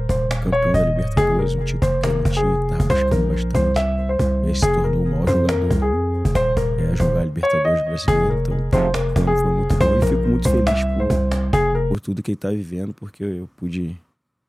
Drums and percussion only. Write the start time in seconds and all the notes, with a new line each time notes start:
0.09 cajon bass
0.31 cajon slap
0.74 cajon bass
1.17 cajon bass
1.39 cajon slap
1.61 cajon slap
1.82 cajon bass
2.03 cajon slap
2.25 cajon bass
2.47 cajon slap
2.68 cajon slap
2.80 cajon bass
2.90 cajon bass
3.11 cajon bass
3.33 cajon slap
3.55 cajon bass
3.76 cajon slap
3.98 cajon slap
4.19 cajon bass
4.63 cajon bass
4.84 cajon slap
5.06 cajon slap
5.27 cajon bass
5.49 cajon slap
5.71 cajon bass
5.92 cajon slap
6.14 cajon slap
6.25 cajon bass
6.35 cajon bass
6.57 cajon bass
6.79 cajon slap
7.00 cajon bass
8.08 cajon bass
8.29 cajon slap
8.51 cajon slap
8.73 cajon bass
8.94 cajon slap
9.16 cajon bass
9.38 cajon slap
9.59 cajon slap
9.70 cajon bass
9.80 cajon bass
10.02 cajon bass
10.24 cajon slap
10.45 cajon bass
10.67 cajon slap
10.88 cajon slap
11.10 cajon bass
11.31 cajon slap
11.53 cajon bass
11.75 cajon slap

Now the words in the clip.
Campeão da Libertadores, um título que ele não tinha, que tava buscando bastante. Ele se tornou o maior jogador é, a jogar a Libertadores brasileiro. Então, foi, foi muito bom. E fico muito feliz por, por tudo que ele tá vivendo, porque eu, eu pude